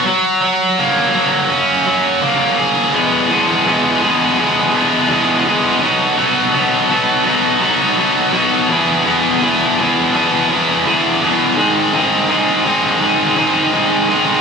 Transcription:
distorted electric guitar
0.06 F#3
0.42 F#3
0.79 A#3
1.14 F#3
1.49 C#4
1.86 F#3
2.22 A#3
2.58 G#4
2.93 E2 B2 E3 G#3 B3 G#4
3.28 E2 B2 E3 G#3 B3 G#4
3.66 E2 B2 E3 G#3 B3 G#4
4.01 E2 B2 E3 G#3 B3 G#4
4.37 E2 B2 E3 G#3 B3 G#4
4.73 E2 B2 E3 G#3 B3 G#4
5.09 E2 B2 E3 G#3 B3 G#4
5.45 E2 B2 E3 G#3 B3 G#4
5.81 B2 F#3 B3 D#4 F#4
6.17 B2 F#3 B3 D#4 F#4
6.53 B2 F#3 B3 D#4 F#4
6.89 B2 F#3 B3 D#4 F#4
7.25 B2 F#3 B3 D#4 F#4
7.61 B2 F#3 B3 D#4 F#4
7.97 B2 F#3 B3 D#4 F#4
8.33 B2 F#3 B3 D#4 F#4
8.69 E2 B2 E3 B3 E4 G#4
9.05 E2 B2 E3 B3 E4 G#4
9.41 E2 B2 E3 B3 E4 G#4
9.77 E2 B2 E3 B3 E4 G#4
10.12 E2 B2 E3 B3 E4 G#4
10.49 E2 B2 E3 B3 E4 G#4
10.85 E2 B2 E3 B3 E4 G#4
11.21 E2 B2 E3 B3 E4 G#4
11.56 G#2 D#3 G#3 C4 D#4 G#4
11.93 G#2 D#3 G#3 C4 D#4 G#4
12.28 G#2 D#3 G#3 C4 D#4 G#4
12.65 G#2 D#3 G#3 C4 D#4 G#4
13.00 G#2 D#3 G#3 C4 D#4 G#4
13.36 G#2 D#3 G#3 C4 D#4 G#4
13.72 G#2 D#3 G#3 C4 D#4 G#4
14.08 G#2 D#3 G#3 C4 D#4 G#4

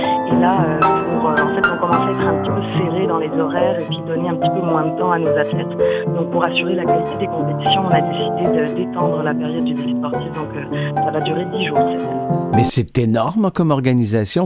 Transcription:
felt piano
Already playing: A1 A2 E3 C4 E4 D5 E5 C6 E6 A6
0.03 A5
0.30 E1 E2
0.57 E3
0.82 G3 G5 A#5 E6
1.12 A#3
1.37 G3 G6
1.64 F6
1.91 C2 G5 C6 E6
2.19 G2
2.46 A1 A2
2.74 E3
3.03 A3
3.32 C#4
3.57 A2 C5 E5
3.88 E3
4.15 C4
4.42 E3 F5
4.68 E4 E5
4.98 A4
5.25 A2 A4 D5
5.52 F3
5.79 A3 A4 C5
6.06 F3
6.32 C4
6.60 F4
6.85 D2 A4 F5
7.11 A2
7.39 D3
7.65 A2 G5
7.91 F3 F5
8.19 A3
8.44 E2 A4 E5
8.72 B2
8.99 E3 A4 D5
9.29 B2
9.57 E2
9.84 B2
10.12 D2 B4 F#5
10.42 A2
10.71 D3
10.96 A2 G5
11.21 F#5
11.26 F#3
11.53 A3
11.75 F2 A4 F5
12.03 C3
12.29 F3
12.53 C3 G5

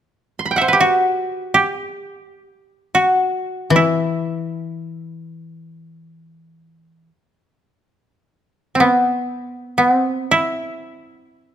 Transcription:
koto
0.39 C6
0.46 B5
0.51 G5
0.56 E5 F#5
0.61 C5
0.68 B4
0.73 G4
0.80 F#4
1.54 G4
2.95 F#4
3.70 E3
3.76 E4
8.75 C4
8.80 B3
9.78 B3
9.91 C4
10.31 E4

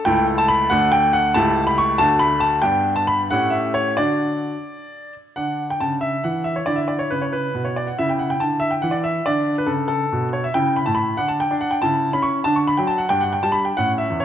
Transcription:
grand piano
0.05 C#2 A3 E4 A4 G5
0.38 A5
0.48 B5
0.70 D2 A3 D4 A4 F#5
0.92 G5
1.13 F#5
1.34 C#2 A3 E4 G4 A5
1.67 B5
1.78 C#6
1.98 D2 A3 D4 F#4 A5
2.19 B5
2.40 A5
2.62 G2 B3 D4 G4 G5
2.96 A5
3.07 B5
3.31 A2 A3 C#4 G4 F#5
3.50 E5
3.74 C#5
3.97 D3 D4 F#4 D5
5.36 D3 D4 F#5
5.70 G5
5.80 C#3 A5
6.01 E5
6.24 E3 F#5
6.44 E5
6.56 C#5
6.66 D3 E4 D5
6.76 E5
6.88 D5
6.99 C#5
7.10 C#3 B4
7.22 C#5
7.32 B4
7.55 B2
7.65 C#5
7.76 D5
7.87 F#5
7.99 C#3 E4 E5
8.09 G5
8.19 F#5
8.30 G5
8.40 D3 A5
8.60 E5
8.71 G5
8.82 E3 F#5
8.91 D5
9.04 E5
9.26 D3 D4 D5
9.58 B4
9.66 C#3 A4
9.88 A4
10.13 B2
10.33 C#5
10.44 E5
10.54 C#3 E4 G5
10.76 B5
10.86 A2 A5
10.95 B5
11.17 D3 D4 F#5
11.28 A5
11.40 G5
11.51 D4
11.61 F#5
11.71 G5
11.82 C#3 E4 A5
12.13 C#4 B5
12.22 C#6
12.44 D3 D4 A5
12.56 C#6
12.67 B5
12.77 F#3 G5
12.87 A5
12.98 F#5
13.09 G2 D4 G5
13.21 F#5
13.33 G5
13.43 G3 A5
13.52 B5
13.65 G5
13.77 A2 C#4 F#5
13.98 E5
14.10 E2
14.20 C#5

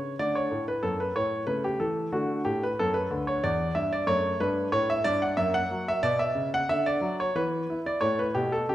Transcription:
grand piano
Already playing: C#3 A3 C#5
0.19 D3 A3 D5
0.35 C#5
0.51 A2
0.68 B4
0.83 F#2 A4
1.00 B4
1.15 A2 C#5
1.47 C#3 A3 B4
1.64 G4
1.80 E3 A4
2.12 D3 A3 F#4
2.45 A2 G4
2.63 B4
2.79 F#2 A4
2.94 B4
3.11 D2
3.27 C#5
3.44 E2 D5
3.75 G2 E5
3.93 D5
4.07 F#2 A3 C#5
4.40 G2 B4
4.72 A2 C#5
4.90 E5
5.04 G2 D5
5.22 F#5
5.37 F#2 A#3 E5
5.54 F#5
5.71 F#3
5.88 E5
6.03 B2 B3 D5
6.19 E5
6.35 C#3
6.54 F#5
6.69 D3 E5
6.86 D5
7.01 F#3
7.20 C#5
7.35 E3 B3 B4
7.70 E4
7.86 D5
8.01 A2 A3 C#5
8.19 B4
8.35 B2 G4
8.52 A4
8.69 C#3 G4

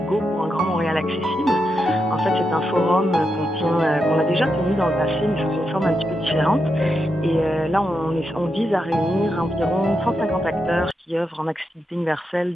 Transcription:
grand piano
Already playing: E2 G#3 C#4 G#4 C#5 E5
0.19 G#3 C#4 G#4
0.59 F#2 C#6
1.02 F#3 C#4 A4
1.23 B5
1.47 F#3 C#4 A4 A5
1.78 G#5
1.86 A2 F#5
2.19 A5
2.29 F#3 C#4 A4 F#5
2.75 F#3 C#4 A4
3.13 G#2 G#5
3.60 D#3 C4 G#4
3.79 E5
4.01 D#3 C4 G#4 D#5
4.35 C#5
4.45 C2 C5
4.81 D#5
4.91 D#3 C4 G#4 C5
5.37 D#3 C4 G#4
5.82 A1 E3 C#4 A4 E5
6.29 D#2 G3 C#4 A#4 D#5
6.68 C#5
6.79 G#1 F#3 D#4 G#4 C5
7.33 C#2 C#5
7.90 E3 C#4 G#4
8.44 E3 C#4 G#4
8.92 C#1 C#2 E5 G#5
9.15 E3 C#4 G#4
9.40 C#1 C#2
9.50 E5
9.62 E3 C#4 G#4 D#5 F#5
9.84 C#1 C#2 C#5 E5
10.07 E3 C#4 G#4
10.18 D#5
10.29 E1 E2 C#5
10.39 D#5
10.53 G#3 C#4 G#4 F#5
10.65 E5
10.77 E1 E2 G#4 C#5

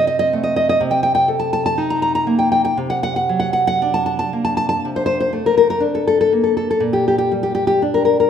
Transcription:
nylon-string guitar
Already playing: C3 C4 G4
0.07 D#5
0.19 D#5
0.33 A3
0.43 D#5
0.56 D#5
0.69 D#5
0.80 C3
0.91 G5
1.03 G5
1.15 G5
1.28 A4
1.40 A5
1.53 A5
1.66 A5
1.78 D#4
1.90 A#5
2.02 A#5
2.15 A#5
2.27 A#3
2.39 G5
2.52 G5
2.65 G5
2.77 C3
2.90 F#5
3.03 F#5
3.16 F#5
3.29 F#3
3.40 F#5
3.53 F#5
3.67 F#5
3.82 D4
3.94 A5
4.06 A5
4.19 A5
4.33 A#3
4.45 A5
4.57 A5
4.69 A5
4.85 C3
4.96 C5
5.06 C5
5.20 C5
5.33 A3
5.46 A#4
5.57 A#4
5.70 A#4
5.80 D4
5.95 A4
6.07 A4
6.21 A4
6.33 A#3
6.44 A4
6.57 A4
6.71 A4
6.80 A#2
6.93 G4
7.08 G4
7.18 G4
7.32 G3
7.43 G4
7.55 G4
7.67 G4
7.82 D4
7.94 A#4
8.05 A#4
8.20 A#4

